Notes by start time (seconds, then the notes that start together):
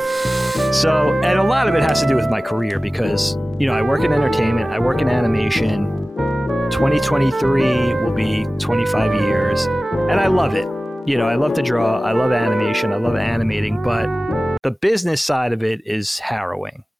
Already playing: E3 A3 C4 D4 G4 C5
0.25 B1
0.55 C2 E3 A3 D4 G4 C5
0.59 D5
0.91 C5
1.04 E3 A3 D4 G4 C5
1.22 D5
1.54 E5
1.66 E3 A3 D4 G4 B4
1.79 D2 F#3 B3 E4 A4 C#5
1.89 D5
2.43 D5
2.75 F#1
3.03 G1 E3 A3 D4 G4 A#4
3.13 B4
3.70 G4
3.98 A1 E3 A3 D4 G4 A4 B4
4.17 A4
4.29 F1 E3 A3 D4 G4 B4
4.61 G4
4.79 A1 F4
4.91 G#1 D3 G3 C4 F4 G4 A#4
5.09 D3 C4 F4 G4 G#4
5.23 F#1 G4
5.54 G1 E3 A3 D4 G4 B4
6.16 C#2 F3 A#3 D#4 G#4 A#4 C5
6.47 A#1 F3 A#3 D#4 G#4 C5 C#5
6.68 C5
6.78 C2 E3 A3 D4 G4 C5
7.12 B4
7.31 A4
7.43 B1 B4
7.59 E3 A3 D4 G4 C5 D5
7.74 F#1 C5
8.04 G1 E3 A3 D4 G4 B4
8.70 B4
8.96 A1 E3 A3 D4 G4 B4
9.01 D5
9.20 C5
9.28 F1 E3 A3 D4 G4 C5
9.64 B4
9.82 A4
9.91 G#1 F3 A#3 D#4 G#4 C5
9.96 C5
10.08 F3 A#3 D#4 G#4 D#5
10.13 A#4
10.24 F#1
10.28 G4
10.52 E3 A3 D4 G4 B4
11.15 F3 A#3 D#4 G#4 C#5
11.47 F3 A#3 D#4 G#4 C#5
11.78 F#3 B3 E4 A4 D5
12.14 A4
12.39 F#3 B3 E4 A4 D5
12.45 B4
12.59 F#3 B3 E4 A4 D5
12.66 A4
13.03 G1 F#3 B3 E4 A4 D5
13.70 F#4
14.00 G1
14.28 F1 E3 A3 D4 G4 C5
14.33 A4